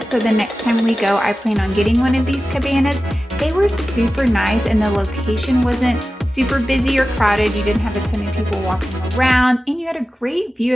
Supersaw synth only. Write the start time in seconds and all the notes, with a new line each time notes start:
0.01 F#3 C#4 D#4 A#4 C#5
0.20 F#3 C#4 D#4 A#4 C#5
0.30 F#3 C#4 D#4 A#4 C#5
0.40 F#3 C#4 D#4 A#4 C#5
0.59 F#3 C#4 D#4 A#4 C#5
0.69 F#3 C#4 D#4 A#4 C#5
0.79 F#3 C#4 D#4 A#4 C#5
0.98 F#3 C#4 D#4 A#4 C#5
1.56 F#3 B3 E4 G#4 D#5
1.75 F#3 B3 E4 G#4 D#5
1.85 F#3 B3 E4 G#4 D#5
2.43 F#3 B3 E4 G#4 E5
2.63 F#3 B3 E4 G#4 E5
3.30 F#3 C#4 E4 B4 E5
3.40 F#3 C#4 E4 B4 D#5
3.98 F#3 C#4 E4 B4 C#5
4.27 F#3 C#4 E4 B4 D#5
4.46 F#3 C#4 E4 B4 C#5
4.66 F#3 C#4 D#4 A#4 C#5
4.85 F#3 C#4 D#4 A#4 C#5
4.95 F#3 C#4 D#4 A#4 C#5
5.53 F#3 C#4 D#4 A#4 D#5
5.72 F#3 C#4 D#4 A#4 D#5
6.40 F#3 B3 D#4 A#4 D#5
6.50 F#3 B3 D#4 A#4 C#5
7.08 F#3 B3 D#4 A#4 C#5
7.17 F#3 B3 D#4 A#4 C#5
7.37 F#3 B3 D#4 A#4 D#5
7.47 F#3 B3 D#4 A#4 C#5
7.66 F#3 B3 D#4 A#4 D#5
7.75 F#3 B3 E4 G#4 D#5
7.95 F#3 B3 E4 G#4 D#5
8.05 F#3 B3 E4 G#4 D#5
8.63 F#3 B3 E4 G#4 E5
8.82 F#3 B3 E4 G#4 E5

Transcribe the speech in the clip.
So the next time we go, I plan on getting one of these cabanas. They were super nice and the location wasn't super busy or crowded. You didn't have a ton of people walking around and you had a great view